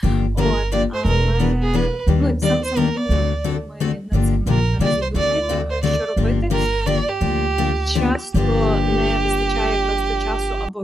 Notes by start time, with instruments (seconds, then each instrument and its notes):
0.03 upright bass G1, steel-string acoustic guitar D3 F3 A#3 D4 G4
0.37 steel-string acoustic guitar D3 F3 A#3 D4 G4, violin A#4
0.72 steel-string acoustic guitar D3 F3 A#3 D4 G4, violin D5
0.94 violin C5
1.05 upright bass E1, steel-string acoustic guitar E3 B3 D4 G#4, violin A#4
1.40 steel-string acoustic guitar E3 B3 D4 G#4
1.62 violin G#4
1.74 steel-string acoustic guitar E3 B3 D4 G#4, violin B4
2.07 upright bass D#2, steel-string acoustic guitar D#3 G3 A#3 D4 G4
2.42 steel-string acoustic guitar D#3 G3 A#3 D4 G4, violin D5
2.65 violin C5
2.76 steel-string acoustic guitar D#3 G3 A#3 D4 G4, violin A#4
2.97 violin D5
3.09 upright bass D2, steel-string acoustic guitar D3 A3 C4 F#4 A4
3.44 steel-string acoustic guitar D3 A3 C4 F#4 A4
3.80 steel-string acoustic guitar D3 A3 C4 F#4 A4
4.12 upright bass G1, steel-string acoustic guitar D3 F3 A#3 D4 G4
4.46 upright bass A#1, steel-string acoustic guitar D3 F3 A#3 D4 G4, violin A#4
4.79 upright bass C2, steel-string acoustic guitar D3 F3 A#3 D4 G4, violin D5
5.02 violin C5
5.14 upright bass D2, steel-string acoustic guitar D3 A3 C4 F#4 A4, violin D5
5.49 steel-string acoustic guitar D3 A3 C4 F#4 A4
5.70 violin C5
5.83 steel-string acoustic guitar D3 A3 C4 F#4 A4, violin D5
6.16 upright bass G1, steel-string acoustic guitar D3 F3 A#3 D4 G4
6.50 steel-string acoustic guitar D3 F3 A#3 D4 G4, violin A#4
6.86 steel-string acoustic guitar D3 F3 A#3 D4 G4, violin D5
7.08 violin G4
7.21 upright bass D2, steel-string acoustic guitar D3 F3 A#3 D4 G4
7.58 steel-string acoustic guitar D3 F3 A#3 D4 G4
7.95 steel-string acoustic guitar D3 F3 A#3 D4 G4
8.34 upright bass G1, steel-string acoustic guitar G2 D3 F3 A#3 D4 G4, violin G4